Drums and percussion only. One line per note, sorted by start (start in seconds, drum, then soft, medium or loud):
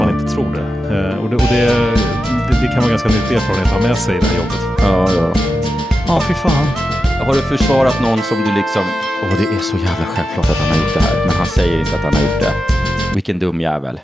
1.39 kick loud
1.39 snare soft
1.39 crash loud
1.39 shaker medium
1.67 snare soft
1.67 shaker medium
1.82 shaker soft
1.96 kick medium
1.96 snare loud
1.96 shaker medium
2.09 snare soft
2.24 snare soft
2.24 shaker medium
2.38 shaker soft
2.52 kick loud
2.52 snare soft
2.52 shaker medium
2.81 snare soft
2.81 shaker medium
3.09 kick medium
3.09 snare loud
3.09 shaker medium
3.23 snare soft
3.37 snare soft
3.37 shaker medium
3.51 snare soft
3.51 shaker soft
3.64 kick loud
3.64 snare soft
3.64 shaker medium
3.80 snare soft
3.93 snare soft
3.93 shaker medium
4.08 shaker soft
4.21 kick medium
4.21 snare loud
4.21 shaker medium
4.37 snare soft
4.50 snare soft
4.50 shaker medium
4.64 shaker soft
4.78 kick loud
4.78 snare soft
4.78 shaker medium
5.07 snare soft
5.07 shaker medium
5.35 kick medium
5.35 snare loud
5.35 shaker medium
5.62 snare soft
5.62 shaker medium
5.77 snare soft
5.77 shaker soft
5.91 kick loud
5.91 snare soft
5.91 shaker medium
6.05 snare soft
6.19 snare soft
6.19 shaker medium
6.34 shaker soft
6.47 kick medium
6.47 snare loud
6.47 shaker medium
6.62 snare soft
6.76 snare soft
6.76 shaker medium
6.90 snare soft
6.90 shaker soft
7.04 kick loud
7.04 snare soft
7.04 shaker medium
7.32 snare soft
7.32 shaker medium
7.60 kick medium
7.60 snare loud
7.60 shaker medium
7.89 snare soft
7.89 shaker medium
8.03 snare soft
8.03 shaker soft
10.43 kick loud
10.43 snare soft
10.43 crash loud
10.43 shaker medium
10.72 snare soft
10.72 shaker medium
10.86 snare soft
11.00 kick medium
11.00 snare loud
11.00 shaker medium
11.28 snare soft
11.28 shaker medium
11.43 snare soft
11.56 kick loud
11.56 snare soft
11.56 shaker loud
11.85 snare soft
11.85 shaker medium
12.12 kick medium
12.12 snare loud
12.12 shaker medium
12.27 snare soft
12.41 snare soft
12.41 shaker medium
12.69 kick loud
12.69 snare soft
12.69 shaker loud
12.84 snare soft
12.97 snare soft
12.97 shaker medium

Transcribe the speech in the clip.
man inte tror det. Eh, och det, och det, det. Det kan vara ganska nyttig erfarenhet att ha med sig i det här jobbet. Ja, ja. Ja, fy fan. Har du försvarat någon som du liksom, åh det är så jävla självklart att han har gjort det här, men han säger inte att han har gjort det. Vilken dum jävel.